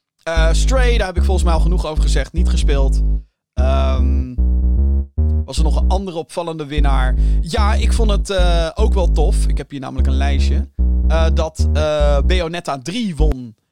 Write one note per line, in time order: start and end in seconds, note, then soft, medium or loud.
0.36 0.74 G#1 loud
0.76 0.99 G#1 medium
1.17 1.39 C#2 medium
1.41 1.56 B1 medium
1.57 1.79 G#1 medium
1.96 2.19 G#1 medium
2.37 2.60 B1 medium
2.62 2.76 G#1 medium
2.77 3.15 G#1 medium
3.58 3.95 C#2 loud
3.98 4.20 C#2 loud
4.37 4.60 B1 medium
4.62 4.76 B1 medium
4.77 5.00 C#2 loud
5.17 5.40 D#2 loud
5.57 5.80 A#1 medium
5.81 5.96 B1 medium
6.77 7.15 G#1 loud
7.17 7.40 G#1 loud
7.57 7.80 C#2 medium
7.82 7.96 B1 medium
7.97 8.20 G#1 medium
8.38 8.60 G#1 loud
8.78 9.01 B1 medium
9.02 9.17 G#1 medium
9.17 9.55 G#1 medium
9.98 10.36 C#2 loud
10.37 10.60 C#2 loud
10.78 11.01 B1 medium
11.03 11.17 B1 medium
11.19 11.41 C#2 loud
11.59 11.81 D#2 loud
11.99 12.21 A#1 medium
12.23 12.37 B1 medium
13.19 13.32 G#1 loud